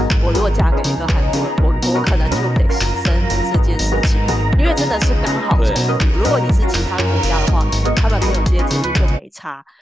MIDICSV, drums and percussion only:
0, 0, Header, 1, 2, 480
1, 0, Start_track
1, 0, Tempo, 491803
1, 1541, Time_signature, 4, 2, 24, 8
1, 8978, End_track
2, 0, Start_track
2, 0, Title_t, "Drums"
2, 100, Note_on_c, 9, 36, 115
2, 104, Note_on_c, 9, 39, 109
2, 198, Note_off_c, 9, 36, 0
2, 202, Note_off_c, 9, 39, 0
2, 342, Note_on_c, 9, 46, 102
2, 346, Note_on_c, 9, 82, 91
2, 439, Note_off_c, 9, 46, 0
2, 443, Note_off_c, 9, 82, 0
2, 474, Note_on_c, 9, 82, 41
2, 571, Note_off_c, 9, 82, 0
2, 581, Note_on_c, 9, 36, 117
2, 585, Note_on_c, 9, 82, 48
2, 678, Note_off_c, 9, 36, 0
2, 683, Note_off_c, 9, 82, 0
2, 823, Note_on_c, 9, 46, 100
2, 823, Note_on_c, 9, 82, 93
2, 920, Note_off_c, 9, 82, 0
2, 921, Note_off_c, 9, 46, 0
2, 940, Note_on_c, 9, 82, 38
2, 1037, Note_off_c, 9, 82, 0
2, 1061, Note_on_c, 9, 36, 116
2, 1065, Note_on_c, 9, 39, 110
2, 1158, Note_off_c, 9, 36, 0
2, 1163, Note_off_c, 9, 39, 0
2, 1298, Note_on_c, 9, 82, 88
2, 1302, Note_on_c, 9, 46, 102
2, 1396, Note_off_c, 9, 82, 0
2, 1399, Note_off_c, 9, 46, 0
2, 1425, Note_on_c, 9, 82, 35
2, 1523, Note_off_c, 9, 82, 0
2, 1541, Note_on_c, 9, 36, 110
2, 1541, Note_on_c, 9, 82, 55
2, 1638, Note_off_c, 9, 36, 0
2, 1638, Note_off_c, 9, 82, 0
2, 1781, Note_on_c, 9, 46, 96
2, 1782, Note_on_c, 9, 82, 82
2, 1879, Note_off_c, 9, 46, 0
2, 1879, Note_off_c, 9, 82, 0
2, 1907, Note_on_c, 9, 82, 34
2, 2005, Note_off_c, 9, 82, 0
2, 2020, Note_on_c, 9, 36, 110
2, 2023, Note_on_c, 9, 39, 108
2, 2118, Note_off_c, 9, 36, 0
2, 2121, Note_off_c, 9, 39, 0
2, 2262, Note_on_c, 9, 46, 97
2, 2263, Note_on_c, 9, 82, 91
2, 2359, Note_off_c, 9, 46, 0
2, 2361, Note_off_c, 9, 82, 0
2, 2389, Note_on_c, 9, 82, 35
2, 2487, Note_off_c, 9, 82, 0
2, 2500, Note_on_c, 9, 36, 111
2, 2501, Note_on_c, 9, 82, 50
2, 2598, Note_off_c, 9, 36, 0
2, 2598, Note_off_c, 9, 82, 0
2, 2736, Note_on_c, 9, 82, 88
2, 2741, Note_on_c, 9, 46, 101
2, 2744, Note_on_c, 9, 39, 54
2, 2834, Note_off_c, 9, 82, 0
2, 2839, Note_off_c, 9, 46, 0
2, 2841, Note_off_c, 9, 39, 0
2, 2872, Note_on_c, 9, 82, 32
2, 2969, Note_off_c, 9, 82, 0
2, 2980, Note_on_c, 9, 36, 113
2, 2984, Note_on_c, 9, 39, 111
2, 3077, Note_off_c, 9, 36, 0
2, 3082, Note_off_c, 9, 39, 0
2, 3222, Note_on_c, 9, 46, 99
2, 3222, Note_on_c, 9, 82, 87
2, 3319, Note_off_c, 9, 46, 0
2, 3319, Note_off_c, 9, 82, 0
2, 3348, Note_on_c, 9, 82, 35
2, 3446, Note_off_c, 9, 82, 0
2, 3459, Note_on_c, 9, 36, 106
2, 3464, Note_on_c, 9, 82, 46
2, 3557, Note_off_c, 9, 36, 0
2, 3562, Note_off_c, 9, 82, 0
2, 3698, Note_on_c, 9, 82, 79
2, 3701, Note_on_c, 9, 46, 99
2, 3796, Note_off_c, 9, 82, 0
2, 3798, Note_off_c, 9, 46, 0
2, 3823, Note_on_c, 9, 82, 38
2, 3920, Note_off_c, 9, 82, 0
2, 3939, Note_on_c, 9, 36, 110
2, 3943, Note_on_c, 9, 39, 113
2, 4037, Note_off_c, 9, 36, 0
2, 4040, Note_off_c, 9, 39, 0
2, 4181, Note_on_c, 9, 46, 95
2, 4187, Note_on_c, 9, 82, 79
2, 4279, Note_off_c, 9, 46, 0
2, 4285, Note_off_c, 9, 82, 0
2, 4312, Note_on_c, 9, 82, 34
2, 4410, Note_off_c, 9, 82, 0
2, 4419, Note_on_c, 9, 36, 111
2, 4419, Note_on_c, 9, 82, 50
2, 4517, Note_off_c, 9, 36, 0
2, 4517, Note_off_c, 9, 82, 0
2, 4660, Note_on_c, 9, 46, 100
2, 4669, Note_on_c, 9, 82, 78
2, 4758, Note_off_c, 9, 46, 0
2, 4767, Note_off_c, 9, 82, 0
2, 4787, Note_on_c, 9, 82, 35
2, 4884, Note_off_c, 9, 82, 0
2, 4899, Note_on_c, 9, 36, 111
2, 4902, Note_on_c, 9, 39, 116
2, 4996, Note_off_c, 9, 36, 0
2, 4999, Note_off_c, 9, 39, 0
2, 5139, Note_on_c, 9, 46, 94
2, 5147, Note_on_c, 9, 82, 84
2, 5237, Note_off_c, 9, 46, 0
2, 5245, Note_off_c, 9, 82, 0
2, 5267, Note_on_c, 9, 82, 38
2, 5365, Note_off_c, 9, 82, 0
2, 5379, Note_on_c, 9, 36, 110
2, 5477, Note_off_c, 9, 36, 0
2, 5515, Note_on_c, 9, 82, 35
2, 5612, Note_off_c, 9, 82, 0
2, 5620, Note_on_c, 9, 46, 100
2, 5622, Note_on_c, 9, 82, 75
2, 5718, Note_off_c, 9, 46, 0
2, 5720, Note_off_c, 9, 82, 0
2, 5753, Note_on_c, 9, 82, 35
2, 5850, Note_off_c, 9, 82, 0
2, 5859, Note_on_c, 9, 36, 108
2, 5862, Note_on_c, 9, 39, 117
2, 5956, Note_off_c, 9, 36, 0
2, 5959, Note_off_c, 9, 39, 0
2, 6087, Note_on_c, 9, 82, 81
2, 6100, Note_on_c, 9, 46, 100
2, 6184, Note_off_c, 9, 82, 0
2, 6197, Note_off_c, 9, 46, 0
2, 6221, Note_on_c, 9, 82, 35
2, 6319, Note_off_c, 9, 82, 0
2, 6336, Note_on_c, 9, 82, 52
2, 6338, Note_on_c, 9, 36, 109
2, 6434, Note_off_c, 9, 82, 0
2, 6436, Note_off_c, 9, 36, 0
2, 6464, Note_on_c, 9, 82, 30
2, 6561, Note_off_c, 9, 82, 0
2, 6574, Note_on_c, 9, 82, 88
2, 6581, Note_on_c, 9, 46, 102
2, 6583, Note_on_c, 9, 39, 59
2, 6671, Note_off_c, 9, 82, 0
2, 6678, Note_off_c, 9, 46, 0
2, 6681, Note_off_c, 9, 39, 0
2, 6706, Note_on_c, 9, 82, 36
2, 6804, Note_off_c, 9, 82, 0
2, 6822, Note_on_c, 9, 39, 116
2, 6920, Note_off_c, 9, 39, 0
2, 6942, Note_on_c, 9, 82, 39
2, 7040, Note_off_c, 9, 82, 0
2, 7054, Note_on_c, 9, 82, 91
2, 7060, Note_on_c, 9, 46, 95
2, 7151, Note_off_c, 9, 82, 0
2, 7158, Note_off_c, 9, 46, 0
2, 7184, Note_on_c, 9, 82, 39
2, 7281, Note_off_c, 9, 82, 0
2, 7298, Note_on_c, 9, 36, 113
2, 7299, Note_on_c, 9, 42, 96
2, 7396, Note_off_c, 9, 36, 0
2, 7396, Note_off_c, 9, 42, 0
2, 7425, Note_on_c, 9, 42, 41
2, 7523, Note_off_c, 9, 42, 0
2, 7538, Note_on_c, 9, 82, 82
2, 7539, Note_on_c, 9, 46, 106
2, 7636, Note_off_c, 9, 82, 0
2, 7637, Note_off_c, 9, 46, 0
2, 7666, Note_on_c, 9, 42, 38
2, 7669, Note_on_c, 9, 82, 40
2, 7764, Note_off_c, 9, 42, 0
2, 7766, Note_off_c, 9, 82, 0
2, 7778, Note_on_c, 9, 36, 118
2, 7779, Note_on_c, 9, 42, 92
2, 7781, Note_on_c, 9, 39, 123
2, 7875, Note_off_c, 9, 36, 0
2, 7877, Note_off_c, 9, 42, 0
2, 7879, Note_off_c, 9, 39, 0
2, 7904, Note_on_c, 9, 42, 41
2, 8002, Note_off_c, 9, 42, 0
2, 8019, Note_on_c, 9, 82, 84
2, 8020, Note_on_c, 9, 46, 99
2, 8117, Note_off_c, 9, 82, 0
2, 8118, Note_off_c, 9, 46, 0
2, 8145, Note_on_c, 9, 42, 39
2, 8148, Note_on_c, 9, 82, 38
2, 8242, Note_off_c, 9, 42, 0
2, 8245, Note_off_c, 9, 82, 0
2, 8254, Note_on_c, 9, 82, 53
2, 8258, Note_on_c, 9, 36, 110
2, 8259, Note_on_c, 9, 42, 96
2, 8352, Note_off_c, 9, 82, 0
2, 8356, Note_off_c, 9, 36, 0
2, 8357, Note_off_c, 9, 42, 0
2, 8385, Note_on_c, 9, 42, 39
2, 8483, Note_off_c, 9, 42, 0
2, 8496, Note_on_c, 9, 82, 92
2, 8499, Note_on_c, 9, 46, 106
2, 8594, Note_off_c, 9, 82, 0
2, 8596, Note_off_c, 9, 46, 0
2, 8618, Note_on_c, 9, 82, 37
2, 8625, Note_on_c, 9, 42, 39
2, 8716, Note_off_c, 9, 82, 0
2, 8722, Note_off_c, 9, 42, 0
2, 8738, Note_on_c, 9, 36, 119
2, 8740, Note_on_c, 9, 42, 95
2, 8743, Note_on_c, 9, 39, 122
2, 8836, Note_off_c, 9, 36, 0
2, 8838, Note_off_c, 9, 42, 0
2, 8840, Note_off_c, 9, 39, 0
2, 8866, Note_on_c, 9, 42, 39
2, 8963, Note_off_c, 9, 42, 0
2, 8978, End_track
0, 0, End_of_file